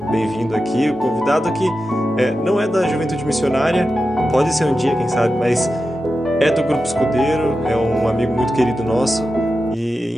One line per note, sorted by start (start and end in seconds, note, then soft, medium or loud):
0.00 0.11 C#1 soft
0.00 0.10 C#2 soft
0.00 0.11 A3 soft
0.00 0.11 C#4 soft
0.00 0.11 F#4 soft
0.00 0.11 F#5 medium
0.00 0.11 G#5 medium
0.00 0.07 A5 medium
0.07 0.53 A1 soft
0.07 0.53 A2 soft
0.07 0.53 A5 medium
0.54 0.98 A3 soft
0.54 0.98 C#4 soft
0.54 0.98 F#4 soft
0.54 1.01 F#5 medium
1.00 1.43 A3 soft
1.00 1.43 C#4 soft
1.00 1.43 F#4 soft
1.00 1.24 A5 medium
1.21 1.45 B5 medium
1.45 1.90 A1 soft
1.45 1.90 A2 soft
1.45 1.68 A5 medium
1.67 1.90 B5 medium
1.89 2.34 A3 soft
1.89 2.34 C#4 soft
1.89 2.34 F#4 soft
1.89 2.37 C#6 medium
2.37 2.79 A3 soft
2.37 2.79 C#4 soft
2.37 2.80 F#4 soft
2.83 3.28 D1 soft
2.83 3.28 D2 soft
2.83 3.51 F#5 medium
3.28 3.70 A3 soft
3.28 3.71 B3 soft
3.28 3.71 F#4 soft
3.50 3.74 E5 medium
3.73 4.16 A3 soft
3.73 4.16 B3 soft
3.73 4.16 F#4 soft
3.73 3.97 F#5 medium
3.96 4.19 G#5 medium
4.17 4.63 D#1 soft
4.17 4.63 D#2 soft
4.17 4.41 F#5 medium
4.41 4.88 A5 medium
4.65 5.09 F#3 soft
4.65 5.09 B3 soft
4.65 5.10 F#4 soft
4.87 5.12 G#5 medium
5.12 5.55 F#3 soft
5.12 5.55 B3 soft
5.12 5.55 F#4 soft
5.12 5.58 F#5 medium
5.57 6.02 E1 soft
5.57 6.02 E2 soft
5.57 6.26 E5 medium
6.04 6.47 G#3 soft
6.04 6.47 B3 soft
6.04 6.47 E4 soft
6.25 6.50 D5 medium
6.49 6.93 G#3 soft
6.49 6.93 B3 soft
6.49 6.93 E4 soft
6.49 6.74 E5 medium
6.72 6.96 F#5 medium
6.96 7.42 D1 soft
6.96 7.42 D2 soft
6.96 7.19 E5 medium
7.18 7.67 G#5 medium
7.44 7.88 G#3 soft
7.44 7.88 B3 soft
7.44 7.89 E4 soft
7.65 7.91 F#5 medium
7.92 8.36 G#3 soft
7.92 8.36 B3 soft
7.92 8.36 E4 soft
7.92 8.39 E5 medium
8.38 8.84 C#1 soft
8.38 8.84 C#2 soft
8.38 8.61 A5 medium
8.61 9.09 F#5 medium
8.86 9.30 E3 soft
8.86 9.30 A3 soft
8.86 9.30 E4 soft
9.08 9.33 E5 medium
9.34 9.74 E3 soft
9.34 9.74 A3 soft
9.34 9.74 E4 soft
9.34 9.74 E5 medium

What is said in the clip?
bem-vindo aqui. O convidado que é, não é da Juventude Missionária, pode ser um dia, quem sabe, mas é do Grupo Escudeiro, é um amigo muito querido nosso. E,